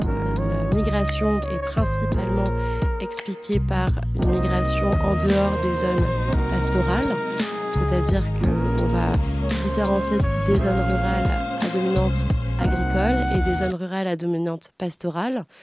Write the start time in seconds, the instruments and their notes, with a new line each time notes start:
Already playing: grand piano G#3
0.00 fingered electric bass G#1, grand piano D#4 F4 F#4, kick, closed hi-hat
0.06 grand piano C#4 A#4, flugelhorn A#4
0.36 flugelhorn C#5, closed hi-hat
0.72 fingered electric bass C#2, flugelhorn D#5, kick, closed hi-hat
1.08 finger snap, closed hi-hat
1.42 flugelhorn C#5, closed hi-hat
1.62 flugelhorn C#5
1.77 fingered electric bass G#1, flugelhorn C5, kick, closed hi-hat
2.09 fingered electric bass A#1, grand piano A#3 F4, kick, closed hi-hat
2.14 grand piano G#4 C5, flugelhorn A#4
2.19 grand piano C#5
2.46 closed hi-hat
2.82 kick, closed hi-hat
3.17 finger snap, closed hi-hat
3.52 fingered electric bass C2, closed hi-hat
3.87 fingered electric bass A#1, kick, closed hi-hat
4.19 grand piano C3 A#3, string section C3 F#3 D#4, kick, closed hi-hat
4.23 fingered electric bass C2, string section A#3, grand piano D#4 F#4, flugelhorn D#5
4.29 grand piano C5
4.57 closed hi-hat
4.92 fingered electric bass D#2, kick, closed hi-hat
5.28 flugelhorn C5, snare, closed hi-hat
5.63 closed hi-hat
5.98 fingered electric bass A#1, kick, closed hi-hat
6.28 grand piano C3 A#3, string section G#3
6.33 fingered electric bass C2, grand piano D#4 F#4, flugelhorn A#4, kick, closed hi-hat
6.39 grand piano A#4
6.67 closed hi-hat
7.02 muted fingered electric bass stroke, closed hi-hat
7.38 flugelhorn G#4, snare, closed hi-hat
7.73 fingered electric bass C#2, closed hi-hat
8.09 fingered electric bass G#1, kick, closed hi-hat
8.40 fingered electric bass A#1, grand piano A#2 A#3, string section A#3 C#4, kick, closed hi-hat
8.45 grand piano C#4 G#4, flugelhorn A#4
8.51 grand piano A#4
8.78 closed hi-hat
9.14 fingered electric bass C#2, kick, closed hi-hat
9.43 flugelhorn C#5
9.49 flugelhorn C5, snare, closed hi-hat
9.85 closed hi-hat
10.20 fingered electric bass G#1, flugelhorn C#5, kick, closed hi-hat
10.50 grand piano A#2 A#3
10.55 fingered electric bass A#1, grand piano C#4 G#4, string section C5, flugelhorn F5, kick, closed hi-hat
10.61 grand piano C5
10.89 closed hi-hat
11.25 muted fingered electric bass stroke, kick, closed hi-hat
11.61 snare, closed hi-hat
11.96 fingered electric bass C2, closed hi-hat
12.30 fingered electric bass A#1, kick, closed hi-hat
12.59 grand piano C3, flugelhorn F5
12.63 fingered electric bass C2, string section C3 F#3 A#3 D#4, grand piano A#3 D#4, flugelhorn F#5, kick, closed hi-hat
12.69 grand piano F#4 C5
12.99 closed hi-hat
13.34 fingered electric bass D#2, kick, closed hi-hat